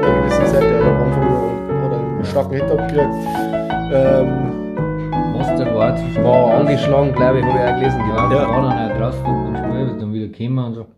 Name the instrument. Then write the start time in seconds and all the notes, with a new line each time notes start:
grand piano
0.03 B1 G#3 C#4 F4 B4
0.31 D5
0.40 A1 A3 C#4 F#4 C#5
0.61 A4
0.81 C#2 G#3 C#4 F4 B4
1.12 G#4
1.22 F#3 C#4 F#4 G#4
1.69 C#3 A4
2.19 F#2
2.60 A1 C#5
2.78 F#5
2.98 E3 A3 C#4 A5
3.26 G#5
3.35 E3 A3 C#4 F#5
3.53 E5
3.70 A1 F#5
4.05 F#3 A3 D4 D5
4.44 F#3 A3 D4
4.77 G#1 B4
5.12 E3 B3 D4 G#5
5.40 F#5
5.48 E3 B3 D4 E5
5.66 D5
5.81 A1 E5
6.16 E3 A3 C#4 C#5
6.33 E5
6.51 E3 A3 C#4 D5
6.67 E5
6.83 D2 D5
7.16 F#3 B3 D4 B5
7.43 A5
7.50 F#3 B3 D4 G#5
7.67 F#5
7.84 B1 G5
8.00 B5
8.18 G3 B3 D4 C#6
8.44 B5
8.53 G3 B3 D4 A5
8.71 G5
8.89 C2 C5
9.25 F#3 A3 D#4 G#5
9.55 F#5
9.64 F#3 A3 D#4 D#5